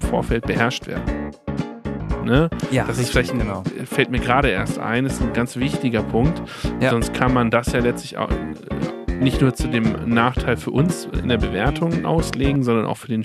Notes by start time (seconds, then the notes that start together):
0.03 A#1 A#3 D4 G#4 C#5, kick, closed hi-hat
0.17 muted hollow-body jazz guitar stroke
0.29 muted hollow-body jazz guitar stroke, kick, closed hi-hat
0.43 G#1 A#3 D4 G#4 C#5
0.55 A#3 D4 G#4 C#5, snare, clap, closed hi-hat
0.81 muted hollow-body jazz guitar stroke, muted slap bass stroke, closed hi-hat
0.96 A#1 A#3 D4 G#4 D5, closed hi-hat
1.07 D2 A#3 D4 G#4 C#5, kick, closed hi-hat
1.32 muted hollow-body jazz guitar stroke, closed hi-hat
1.48 C#2 A#3 D4 G#4 C#5
1.57 A#3 D4 G#4 D5, snare, clap, closed hi-hat
1.74 muted hollow-body jazz guitar stroke
1.85 C#2 A#3 D4 G#4 C#5, closed hi-hat
1.99 G#1, muted hollow-body jazz guitar stroke
2.09 A#1 A#3 D4 G#4 C#5, kick, closed hi-hat
2.25 muted hollow-body jazz guitar stroke
2.35 muted hollow-body jazz guitar stroke, kick, closed hi-hat
2.52 A#1 A#3 D4 G#4 D5
2.62 A#3 D4 G#4 C#5, muted slap bass stroke, snare, clap, closed hi-hat
2.77 A#1
2.88 muted hollow-body jazz guitar stroke, closed hi-hat
3.02 A#3 D4 G#4 D5, closed hi-hat
3.13 F2, muted hollow-body jazz guitar stroke, kick, closed hi-hat
3.28 A#3 D4 G#4 C#5
3.39 A#2, muted hollow-body jazz guitar stroke, kick, closed hi-hat
3.54 muted hollow-body jazz guitar stroke, closed hi-hat
3.64 muted hollow-body jazz guitar stroke, snare, clap, closed hi-hat
3.80 muted hollow-body jazz guitar stroke
3.92 A#3 D4 G#4 C#5, closed hi-hat
4.06 muted hollow-body jazz guitar stroke
4.17 A#1 A#3 D4 G#4 C#5, kick, closed hi-hat
4.32 muted hollow-body jazz guitar stroke
4.42 muted hollow-body jazz guitar stroke, kick, closed hi-hat
4.57 G#1 A#3 D4 G#4 C#5
4.68 A#3 D4 G#4 C#5, snare, clap, closed hi-hat
4.95 muted hollow-body jazz guitar stroke, muted slap bass stroke, closed hi-hat
5.09 A#1 A#3 D4 G#4 D5, closed hi-hat
5.20 D2 A#3 D4 G#4 C#5, kick, closed hi-hat
5.46 muted hollow-body jazz guitar stroke, closed hi-hat
5.61 C#2 A#3 D4 G#4 C#5
5.72 A#3 D4 G#4 D5, snare, clap, closed hi-hat
5.88 muted hollow-body jazz guitar stroke
5.98 C#2 A#3 D4 G#4 C#5, closed hi-hat
6.12 G#1, muted hollow-body jazz guitar stroke
6.24 A#1 A#3 D4 G#4 C#5, kick, snare, crash
6.64 A#1 A#3 D4 G#4 D5, kick, snare
7.01 A#1 A#3 D4 G#4 D5, kick, snare
7.27 A#1 A#3 D4 G#4 C#5, kick, snare
7.67 A#1 A#3 D4 G#4 C#5, kick, snare
7.79 A#1 A#3 D4 G#4 C#5, kick, snare, crash
8.30 D#2 A#3 F4 G4 C#5, kick, closed hi-hat
8.45 muted hollow-body jazz guitar stroke
8.56 muted hollow-body jazz guitar stroke, closed hi-hat
8.70 C#2 A#3 F4 G4 C#5
8.81 A#3 F4 G4 C#5, snare, clap, closed hi-hat
9.07 F2, muted hollow-body jazz guitar stroke, kick, closed hi-hat
9.22 A#3 F4 G4 D#5, closed hi-hat
9.32 D#2 A#3 F4 G4 C#5, kick, closed hi-hat
9.58 D#3, muted hollow-body jazz guitar stroke, kick, closed hi-hat
9.74 A#3 F4 G4 C#5, closed hi-hat
9.84 D#2 A#3 F4 G4 D#5, snare, clap, closed hi-hat
10.00 muted hollow-body jazz guitar stroke
10.11 G2 A#3 F4 G4 C#5, open hi-hat
10.25 muted hollow-body jazz guitar stroke
10.37 D#2 A#3 F4 G4 C#5, kick, closed hi-hat
10.52 muted hollow-body jazz guitar stroke
10.62 muted hollow-body jazz guitar stroke, closed hi-hat
10.78 C#2 A#3 F4 G4 D#5
10.89 A#3 F4 G4 C#5, snare, clap, closed hi-hat
11.15 F2, muted hollow-body jazz guitar stroke, kick, closed hi-hat
11.29 A#3 F4 G4 D#5, closed hi-hat
11.40 D#2 A#3 F4 G4 C#5, kick, closed hi-hat
11.66 D#3, muted hollow-body jazz guitar stroke, kick, closed hi-hat
11.81 muted hollow-body jazz guitar stroke, closed hi-hat
11.91 D#2, muted hollow-body jazz guitar stroke, snare, clap, closed hi-hat
12.08 muted hollow-body jazz guitar stroke
12.18 G1 A#3 F4 G4 C#5, kick, open hi-hat
12.33 muted hollow-body jazz guitar stroke
12.43 G#1 A#3 D#4 F#4 C5, kick, closed hi-hat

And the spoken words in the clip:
Vorfeld beherrscht werden. Ne? Ja, das ist vielleicht ein, genau. fällt mir gerade erst ein, ist ein ganz wichtiger Punkt. Ja. Sonst kann man das ja letztlich auch, äh, nicht nur zu dem Nachteil für uns in der Bewertung auslegen, sondern auch für den